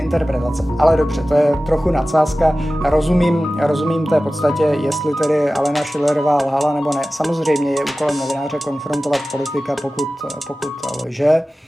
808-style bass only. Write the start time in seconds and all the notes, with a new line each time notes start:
0.06 F2
0.16 A#1
0.37 C#2
0.48 A#1
0.59 A#1
0.90 A#1
1.54 D#1
1.85 F#1
2.28 C#1
2.91 D#1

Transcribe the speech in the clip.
interpretace. Ale dobře, to je trochu nadsázka. Rozumím, rozumím té podstatě, jestli tedy Alena Schillerová lhala nebo ne. Samozřejmě je úkolem novináře konfrontovat politika, pokud, pokud lže.